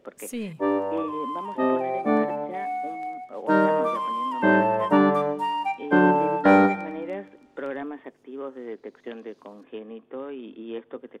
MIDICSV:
0, 0, Header, 1, 6, 480
1, 0, Start_track
1, 0, Key_signature, -2, "minor"
1, 0, Tempo, 490597
1, 591, Time_signature, 3, 2, 24, 8
1, 1543, Tempo, 478851
1, 5383, Tempo, 516796
1, 6823, Tempo, 501672
1, 8951, End_track
2, 0, Start_track
2, 0, Title_t, "Flute"
2, 0, Program_c, 0, 73
2, 586, Note_on_c, 0, 82, 64
2, 957, Note_on_c, 0, 86, 59
2, 971, Note_off_c, 0, 82, 0
2, 1060, Note_on_c, 0, 84, 67
2, 1074, Note_off_c, 0, 86, 0
2, 1419, Note_on_c, 0, 82, 57
2, 1434, Note_off_c, 0, 84, 0
2, 1530, Note_off_c, 0, 82, 0
2, 1536, Note_on_c, 0, 81, 60
2, 1772, Note_on_c, 0, 79, 67
2, 1787, Note_off_c, 0, 81, 0
2, 2004, Note_off_c, 0, 79, 0
2, 2010, Note_on_c, 0, 78, 65
2, 2247, Note_off_c, 0, 78, 0
2, 2253, Note_on_c, 0, 81, 62
2, 2313, Note_off_c, 0, 81, 0
2, 2482, Note_on_c, 0, 78, 78
2, 3192, Note_off_c, 0, 78, 0
2, 3444, Note_on_c, 0, 82, 97
2, 3782, Note_off_c, 0, 82, 0
2, 3811, Note_on_c, 0, 86, 92
2, 3929, Note_on_c, 0, 84, 89
2, 3944, Note_off_c, 0, 86, 0
2, 4290, Note_on_c, 0, 82, 85
2, 4305, Note_off_c, 0, 84, 0
2, 4392, Note_on_c, 0, 81, 93
2, 4407, Note_off_c, 0, 82, 0
2, 4762, Note_off_c, 0, 81, 0
2, 4770, Note_on_c, 0, 84, 84
2, 4872, Note_off_c, 0, 84, 0
2, 4878, Note_on_c, 0, 82, 97
2, 4938, Note_off_c, 0, 82, 0
2, 5119, Note_on_c, 0, 86, 94
2, 5179, Note_off_c, 0, 86, 0
2, 5370, Note_on_c, 0, 82, 105
2, 5603, Note_off_c, 0, 82, 0
2, 5608, Note_on_c, 0, 79, 86
2, 5664, Note_off_c, 0, 79, 0
2, 5855, Note_on_c, 0, 81, 83
2, 6340, Note_off_c, 0, 81, 0
2, 6350, Note_on_c, 0, 79, 94
2, 6614, Note_off_c, 0, 79, 0
2, 8951, End_track
3, 0, Start_track
3, 0, Title_t, "Oboe"
3, 0, Program_c, 1, 68
3, 598, Note_on_c, 1, 74, 38
3, 764, Note_off_c, 1, 74, 0
3, 1551, Note_on_c, 1, 75, 43
3, 1715, Note_off_c, 1, 75, 0
3, 2026, Note_on_c, 1, 74, 47
3, 2191, Note_off_c, 1, 74, 0
3, 3461, Note_on_c, 1, 70, 60
3, 3626, Note_off_c, 1, 70, 0
3, 4398, Note_on_c, 1, 72, 73
3, 4570, Note_off_c, 1, 72, 0
3, 4897, Note_on_c, 1, 74, 71
3, 5065, Note_off_c, 1, 74, 0
3, 5850, Note_on_c, 1, 72, 68
3, 6026, Note_off_c, 1, 72, 0
3, 6342, Note_on_c, 1, 70, 78
3, 6542, Note_off_c, 1, 70, 0
3, 8951, End_track
4, 0, Start_track
4, 0, Title_t, "Clarinet"
4, 0, Program_c, 2, 71
4, 592, Note_on_c, 2, 67, 45
4, 760, Note_off_c, 2, 67, 0
4, 1546, Note_on_c, 2, 67, 47
4, 1712, Note_off_c, 2, 67, 0
4, 2030, Note_on_c, 2, 62, 52
4, 2194, Note_off_c, 2, 62, 0
4, 3455, Note_on_c, 2, 63, 65
4, 3622, Note_off_c, 2, 63, 0
4, 4404, Note_on_c, 2, 63, 69
4, 4573, Note_off_c, 2, 63, 0
4, 4892, Note_on_c, 2, 62, 81
4, 5062, Note_off_c, 2, 62, 0
4, 5856, Note_on_c, 2, 62, 70
4, 6030, Note_off_c, 2, 62, 0
4, 6348, Note_on_c, 2, 62, 82
4, 6546, Note_off_c, 2, 62, 0
4, 8951, End_track
5, 0, Start_track
5, 0, Title_t, "French horn"
5, 0, Program_c, 3, 60
5, 594, Note_on_c, 3, 62, 49
5, 761, Note_off_c, 3, 62, 0
5, 1541, Note_on_c, 3, 60, 49
5, 1709, Note_off_c, 3, 60, 0
5, 2024, Note_on_c, 3, 57, 52
5, 2189, Note_off_c, 3, 57, 0
5, 3460, Note_on_c, 3, 55, 64
5, 3625, Note_off_c, 3, 55, 0
5, 4400, Note_on_c, 3, 55, 70
5, 4571, Note_off_c, 3, 55, 0
5, 4890, Note_on_c, 3, 55, 75
5, 5061, Note_off_c, 3, 55, 0
5, 5858, Note_on_c, 3, 54, 70
5, 6031, Note_off_c, 3, 54, 0
5, 6351, Note_on_c, 3, 55, 82
5, 6548, Note_off_c, 3, 55, 0
5, 8951, End_track
6, 0, Start_track
6, 0, Title_t, "Bassoon"
6, 0, Program_c, 4, 70
6, 594, Note_on_c, 4, 43, 56
6, 993, Note_off_c, 4, 43, 0
6, 1538, Note_on_c, 4, 48, 48
6, 1939, Note_off_c, 4, 48, 0
6, 2017, Note_on_c, 4, 50, 57
6, 2416, Note_off_c, 4, 50, 0
6, 3446, Note_on_c, 4, 51, 79
6, 3848, Note_off_c, 4, 51, 0
6, 4400, Note_on_c, 4, 45, 80
6, 4807, Note_off_c, 4, 45, 0
6, 4881, Note_on_c, 4, 50, 86
6, 5295, Note_off_c, 4, 50, 0
6, 5850, Note_on_c, 4, 50, 75
6, 6268, Note_off_c, 4, 50, 0
6, 6351, Note_on_c, 4, 43, 90
6, 6549, Note_off_c, 4, 43, 0
6, 8951, End_track
0, 0, End_of_file